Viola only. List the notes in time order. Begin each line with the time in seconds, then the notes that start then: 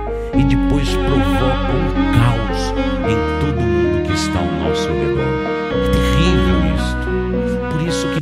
0.33 C#4
1.96 D#4
2.22 C#4
2.48 C4
2.75 C#4
3.01 D#4
3.55 F4
4.09 D#4
4.36 C#4
4.63 D#4
4.91 F4
5.18 D#4
5.71 C#4
6.78 B3
7.33 A#3
7.60 B3
7.87 C#4